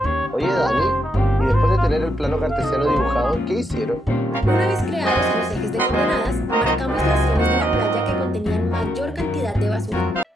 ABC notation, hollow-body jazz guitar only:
X:1
M:4/4
L:1/8
Q:"Swing" 1/4=164
K:Ebmix
V:1 name="Hollow-body jazz guitar"
[E,DGc] z [E,DGc] z [E,DGc] z [E,DGc] z | [A,,_G,CF] z [A,,G,CF] z [F,CE=A] z [F,CEA] z | [B,,A,DF] z [B,,A,DF] z [E,DGc] z [E,DGc] z | [K:Ab] [A,,_G,CF] z [A,,G,CF] z [A,,G,CF] z [A,,G,CF] z |
[A,,_G,CF] z [A,,G,CF] z [A,,G,CF] z [A,,G,CF] z | [A,,_G,CF] z [A,,G,CF] z [A,,G,CF] z [A,,G,CF] z | [E,D_GB] z [E,DGB] z [A,,_G,CF] z [A,,G,CF] z |]